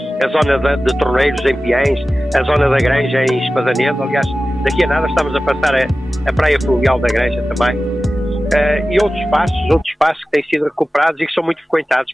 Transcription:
Already playing: string section B2 G#3 G#4, soft synth lead D#5
0.41 808-style bass B1, string section D3 A3 F#4, tine electric piano F#3 B3 C#4 D4 A4, soft synth lead E5, kick, closed hi-hat
0.89 soft synth lead F#5, closed hi-hat
1.38 soft synth lead E5, cross-stick, closed hi-hat
1.85 808-style bass B1, soft synth lead D5, kick, closed hi-hat
2.08 kick
2.32 808-style bass D2, soft synth lead F#5, closed hi-hat
2.56 808-style bass B2, kick
2.79 tine electric piano F#3 B3 C#4 D4 A4, soft synth lead E5, kick, closed hi-hat
3.28 soft synth lead F#5, cross-stick, closed hi-hat
3.74 tine electric piano F#3 B3 C#4 D4 A4, soft synth lead G#5, closed hi-hat
4.22 808-style bass B1, tine electric piano F#3 B3 C#4 D4 F#4, string section B3, kick, closed hi-hat
4.70 soft synth lead A5, closed hi-hat
5.18 cross-stick, closed hi-hat
5.67 closed hi-hat
5.89 808-style bass B1, kick
6.13 closed hi-hat
6.37 808-style bass B1, kick
6.60 tine electric piano F#3 A3 B3 D4 G#4, soft synth lead D5, closed hi-hat
6.85 808-style bass B1, kick
7.09 cross-stick, closed hi-hat
7.56 tine electric piano F#3 B3 C#4 D4 G#4, soft synth lead B4, closed hi-hat
8.03 808-style bass G#1, string section B2 F#3 G#3, tine electric piano F#3 G#3 B3 D#4 G#4, kick, closed hi-hat
8.45 soft synth lead D5
8.51 soft synth lead D#5, closed hi-hat
9.00 soft synth lead F5, cross-stick, closed hi-hat
9.47 808-style bass D#2, soft synth lead F#5, kick, closed hi-hat
9.70 808-style bass G#1, soft synth lead G#5, kick

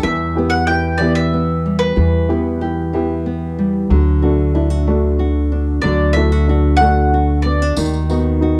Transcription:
Already playing: felt piano G3 A3 D4, nylon-string guitar G3
0.03 upright bass E2, nylon-string guitar E2, felt piano E3, mandolin E5
0.36 felt piano B3 E4 G4, nylon-string guitar B3
0.50 mandolin F#5
0.67 felt piano E4, nylon-string guitar G4, mandolin G5
0.98 nylon-string guitar E3, felt piano B3 E4 G4, mandolin D5
1.15 mandolin E5
1.34 nylon-string guitar B3
1.66 nylon-string guitar G3
1.79 mandolin B4
1.96 nylon-string guitar E2, upright bass E2, felt piano E3
2.29 felt piano B3 E4 G4, nylon-string guitar B3
2.61 felt piano E4, nylon-string guitar G4
2.93 nylon-string guitar E3, felt piano B3 E4 G4
3.26 nylon-string guitar B3
3.59 nylon-string guitar G3
3.90 upright bass D2, nylon-string guitar D3, felt piano F#3
4.22 felt piano A3 D4 F#4, nylon-string guitar F#4
4.55 felt piano D4, nylon-string guitar E4
4.70 nylon-string guitar F#4
4.87 felt piano A3 D4 F#4, nylon-string guitar A3
5.19 nylon-string guitar F#4
5.52 nylon-string guitar D4
5.82 upright bass D2, nylon-string guitar D3, felt piano F#3, mandolin D5
6.13 felt piano A3 D4, nylon-string guitar E4, mandolin E5
6.17 felt piano F#4
6.32 nylon-string guitar F#4
6.48 felt piano D4, nylon-string guitar F#4
6.77 felt piano A3, mandolin F#5
6.81 nylon-string guitar A3, felt piano D4 F#4
7.14 nylon-string guitar F#4
7.42 nylon-string guitar B3, mandolin D5
7.62 nylon-string guitar D4
7.76 upright bass D#2, felt piano D#3, nylon-string guitar D#3, tambourine
7.93 tambourine
8.10 felt piano B3 D#4 F#4, nylon-string guitar F#4, tambourine
8.41 felt piano D#4, nylon-string guitar F#4

